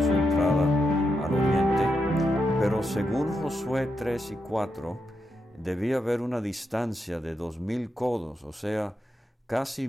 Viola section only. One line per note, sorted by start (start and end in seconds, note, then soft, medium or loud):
0.10 0.49 G3 soft
0.49 0.89 A3 medium
0.89 1.29 G3 soft
1.30 1.67 G3 soft
1.30 1.67 C4 soft
1.71 2.10 E3 soft
1.71 2.10 E4 soft
2.10 2.50 G3 soft
2.10 2.50 C4 soft
2.50 2.89 E3 soft
2.50 2.89 E4 soft
2.90 3.27 G3 soft
2.90 3.27 C4 soft
3.30 3.69 E3 soft
3.30 3.69 E4 soft
3.69 4.09 G3 soft
3.69 4.09 C4 soft
4.09 4.49 E3 soft
4.09 4.49 E4 soft
4.49 4.87 A3 soft
4.49 4.87 C4 soft
4.90 5.29 E3 soft
4.90 5.28 A3 soft
5.29 5.68 A3 soft
5.29 5.69 C4 soft
5.69 6.09 E3 soft
5.69 6.09 A3 soft
6.10 6.47 A3 soft
6.10 6.47 C4 soft
6.49 6.89 E3 soft
6.49 6.88 A3 soft
6.89 7.29 A3 soft
6.89 7.29 C4 soft
7.30 7.69 E3 soft
7.30 7.69 A3 soft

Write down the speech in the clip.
su entrada al oriente, pero según Josué 3 y 4, debía haber una distancia de dos mil codos, o sea, casi